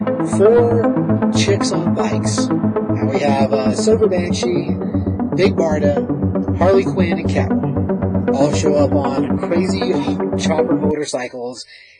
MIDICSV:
0, 0, Header, 1, 2, 480
1, 0, Start_track
1, 0, Tempo, 512821
1, 1742, Time_signature, 4, 2, 24, 8
1, 10213, End_track
2, 0, Start_track
2, 0, Title_t, "Analog synth bass"
2, 0, Program_c, 0, 38
2, 64, Note_on_c, 0, 60, 79
2, 134, Note_off_c, 0, 60, 0
2, 182, Note_on_c, 0, 52, 76
2, 253, Note_off_c, 0, 52, 0
2, 302, Note_on_c, 0, 45, 83
2, 373, Note_off_c, 0, 45, 0
2, 422, Note_on_c, 0, 57, 81
2, 493, Note_off_c, 0, 57, 0
2, 542, Note_on_c, 0, 45, 76
2, 613, Note_off_c, 0, 45, 0
2, 662, Note_on_c, 0, 45, 81
2, 733, Note_off_c, 0, 45, 0
2, 783, Note_on_c, 0, 60, 80
2, 853, Note_off_c, 0, 60, 0
2, 900, Note_on_c, 0, 52, 75
2, 972, Note_off_c, 0, 52, 0
2, 1022, Note_on_c, 0, 45, 77
2, 1093, Note_off_c, 0, 45, 0
2, 1142, Note_on_c, 0, 57, 76
2, 1213, Note_off_c, 0, 57, 0
2, 1261, Note_on_c, 0, 45, 80
2, 1333, Note_off_c, 0, 45, 0
2, 1383, Note_on_c, 0, 45, 75
2, 1454, Note_off_c, 0, 45, 0
2, 1502, Note_on_c, 0, 60, 80
2, 1573, Note_off_c, 0, 60, 0
2, 1624, Note_on_c, 0, 52, 76
2, 1694, Note_off_c, 0, 52, 0
2, 1743, Note_on_c, 0, 45, 83
2, 1814, Note_off_c, 0, 45, 0
2, 1863, Note_on_c, 0, 57, 78
2, 1933, Note_off_c, 0, 57, 0
2, 1984, Note_on_c, 0, 45, 81
2, 2054, Note_off_c, 0, 45, 0
2, 2103, Note_on_c, 0, 45, 74
2, 2174, Note_off_c, 0, 45, 0
2, 2225, Note_on_c, 0, 60, 84
2, 2294, Note_off_c, 0, 60, 0
2, 2344, Note_on_c, 0, 52, 81
2, 2414, Note_off_c, 0, 52, 0
2, 2463, Note_on_c, 0, 45, 76
2, 2533, Note_off_c, 0, 45, 0
2, 2582, Note_on_c, 0, 57, 78
2, 2653, Note_off_c, 0, 57, 0
2, 2704, Note_on_c, 0, 45, 78
2, 2774, Note_off_c, 0, 45, 0
2, 2824, Note_on_c, 0, 45, 74
2, 2894, Note_off_c, 0, 45, 0
2, 2943, Note_on_c, 0, 55, 75
2, 2985, Note_off_c, 0, 55, 0
2, 3065, Note_on_c, 0, 45, 79
2, 3135, Note_off_c, 0, 45, 0
2, 3183, Note_on_c, 0, 45, 81
2, 3225, Note_off_c, 0, 45, 0
2, 3303, Note_on_c, 0, 57, 76
2, 3373, Note_off_c, 0, 57, 0
2, 3422, Note_on_c, 0, 45, 98
2, 3465, Note_off_c, 0, 45, 0
2, 3541, Note_on_c, 0, 57, 76
2, 3648, Note_off_c, 0, 57, 0
2, 3661, Note_on_c, 0, 43, 85
2, 3733, Note_off_c, 0, 43, 0
2, 3780, Note_on_c, 0, 55, 78
2, 3852, Note_off_c, 0, 55, 0
2, 3904, Note_on_c, 0, 43, 75
2, 3974, Note_off_c, 0, 43, 0
2, 4023, Note_on_c, 0, 43, 77
2, 4093, Note_off_c, 0, 43, 0
2, 4143, Note_on_c, 0, 59, 87
2, 4213, Note_off_c, 0, 59, 0
2, 4264, Note_on_c, 0, 50, 76
2, 4334, Note_off_c, 0, 50, 0
2, 4383, Note_on_c, 0, 43, 74
2, 4454, Note_off_c, 0, 43, 0
2, 4503, Note_on_c, 0, 55, 75
2, 4573, Note_off_c, 0, 55, 0
2, 4623, Note_on_c, 0, 43, 80
2, 4693, Note_off_c, 0, 43, 0
2, 4741, Note_on_c, 0, 43, 76
2, 4812, Note_off_c, 0, 43, 0
2, 4861, Note_on_c, 0, 59, 74
2, 4933, Note_off_c, 0, 59, 0
2, 4981, Note_on_c, 0, 50, 79
2, 5053, Note_off_c, 0, 50, 0
2, 5102, Note_on_c, 0, 43, 84
2, 5173, Note_off_c, 0, 43, 0
2, 5220, Note_on_c, 0, 55, 74
2, 5292, Note_off_c, 0, 55, 0
2, 5343, Note_on_c, 0, 43, 74
2, 5413, Note_off_c, 0, 43, 0
2, 5464, Note_on_c, 0, 43, 76
2, 5534, Note_off_c, 0, 43, 0
2, 5583, Note_on_c, 0, 59, 82
2, 5654, Note_off_c, 0, 59, 0
2, 5703, Note_on_c, 0, 50, 77
2, 5773, Note_off_c, 0, 50, 0
2, 5825, Note_on_c, 0, 43, 77
2, 5894, Note_off_c, 0, 43, 0
2, 5943, Note_on_c, 0, 55, 81
2, 6014, Note_off_c, 0, 55, 0
2, 6063, Note_on_c, 0, 43, 87
2, 6133, Note_off_c, 0, 43, 0
2, 6184, Note_on_c, 0, 43, 78
2, 6254, Note_off_c, 0, 43, 0
2, 6302, Note_on_c, 0, 59, 77
2, 6373, Note_off_c, 0, 59, 0
2, 6422, Note_on_c, 0, 50, 76
2, 6493, Note_off_c, 0, 50, 0
2, 6543, Note_on_c, 0, 43, 81
2, 6613, Note_off_c, 0, 43, 0
2, 6662, Note_on_c, 0, 55, 77
2, 6733, Note_off_c, 0, 55, 0
2, 6783, Note_on_c, 0, 43, 77
2, 6853, Note_off_c, 0, 43, 0
2, 6903, Note_on_c, 0, 43, 79
2, 6973, Note_off_c, 0, 43, 0
2, 7023, Note_on_c, 0, 59, 85
2, 7093, Note_off_c, 0, 59, 0
2, 7143, Note_on_c, 0, 50, 75
2, 7213, Note_off_c, 0, 50, 0
2, 7264, Note_on_c, 0, 43, 81
2, 7334, Note_off_c, 0, 43, 0
2, 7386, Note_on_c, 0, 55, 76
2, 7455, Note_off_c, 0, 55, 0
2, 7506, Note_on_c, 0, 43, 87
2, 7575, Note_off_c, 0, 43, 0
2, 7623, Note_on_c, 0, 43, 76
2, 7694, Note_off_c, 0, 43, 0
2, 7746, Note_on_c, 0, 59, 81
2, 7815, Note_off_c, 0, 59, 0
2, 7865, Note_on_c, 0, 50, 77
2, 7934, Note_off_c, 0, 50, 0
2, 7983, Note_on_c, 0, 43, 88
2, 8053, Note_off_c, 0, 43, 0
2, 8103, Note_on_c, 0, 55, 76
2, 8173, Note_off_c, 0, 55, 0
2, 8224, Note_on_c, 0, 43, 76
2, 8294, Note_off_c, 0, 43, 0
2, 8345, Note_on_c, 0, 43, 80
2, 8414, Note_off_c, 0, 43, 0
2, 8465, Note_on_c, 0, 59, 83
2, 8534, Note_off_c, 0, 59, 0
2, 8584, Note_on_c, 0, 50, 77
2, 8654, Note_off_c, 0, 50, 0
2, 8703, Note_on_c, 0, 43, 81
2, 8773, Note_off_c, 0, 43, 0
2, 8825, Note_on_c, 0, 55, 78
2, 8894, Note_off_c, 0, 55, 0
2, 8945, Note_on_c, 0, 43, 83
2, 9015, Note_off_c, 0, 43, 0
2, 9065, Note_on_c, 0, 43, 76
2, 9135, Note_off_c, 0, 43, 0
2, 9184, Note_on_c, 0, 59, 77
2, 9254, Note_off_c, 0, 59, 0
2, 9304, Note_on_c, 0, 50, 76
2, 9374, Note_off_c, 0, 50, 0
2, 9427, Note_on_c, 0, 43, 86
2, 9495, Note_off_c, 0, 43, 0
2, 9545, Note_on_c, 0, 55, 77
2, 9614, Note_off_c, 0, 55, 0
2, 9664, Note_on_c, 0, 43, 77
2, 9734, Note_off_c, 0, 43, 0
2, 9782, Note_on_c, 0, 43, 77
2, 9853, Note_off_c, 0, 43, 0
2, 9905, Note_on_c, 0, 59, 85
2, 9974, Note_off_c, 0, 59, 0
2, 10022, Note_on_c, 0, 50, 78
2, 10093, Note_off_c, 0, 50, 0
2, 10143, Note_on_c, 0, 43, 71
2, 10213, Note_off_c, 0, 43, 0
2, 10213, End_track
0, 0, End_of_file